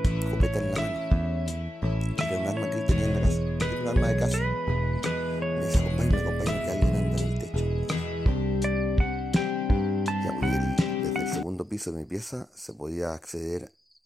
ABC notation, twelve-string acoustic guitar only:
X:1
M:4/4
L:1/8
Q:1/4=84
K:Emix
V:1 name="Twelve-string acoustic guitar"
[A,,E,A,CE] [A,CE] [A,,E,A,CE] [A,CE] [E,A,CE] [A,CE] [A,,E,A,CE]2 | [E,,B,,E,G,B,G] [E,G,B,G] [E,,B,,E,G,B,G] [E,G,B,G] [E,G,B,G] [E,G,B,G] [E,,B,,E,G,B,G]2 | [E,,B,,E,G,B,G] [E,G,B,G] [E,,B,,E,G,B,G] [E,G,B,G] [E,G,B,G] [E,G,B,G] [E,,B,,E,G,B,G] [=C,=G,=CD=G]- | [=C,=G,=CD=G] [CDG] [C,G,CDG] [CDG] [G,CDG] [CDG] [C,G,CDG]2 |]